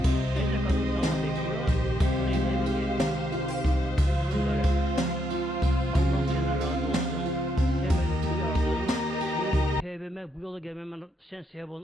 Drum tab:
RD |xxxxxx|xxxxxx|xxxxxx|xxxxxx|
SD |---o--|---o--|---o--|---o--|
BD |o-o--o|o----o|o-o--o|o----o|

RD |xxxxxx|
SD |---o--|
BD |o-o--o|